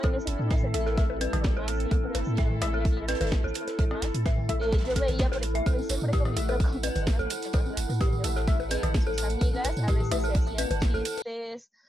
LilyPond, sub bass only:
\new Staff \with { instrumentName = "Sub bass" } { \clef bass \time 4/4 \key a \dorian \tempo 4 = 128 a,,16 r16 g,,16 a,8. a,,4~ a,,16 a,,4~ a,,16 | a,,16 r16 g,,16 a,8. a,,4~ a,,16 g,,16 r16 a,,16 r8 | a,,16 r16 g,,16 a,8. a,,4~ a,,16 a,,4~ a,,16 | a,,16 r16 g,,16 a,8. a,,4~ a,,16 g,,16 r16 a,,16 r8 |
a,,16 r16 g,,16 a,8. a,,4~ a,,16 a,,4~ a,,16 | a,,16 r16 g,,16 a,8. a,,4~ a,,16 g,,16 r16 a,,16 r8 | }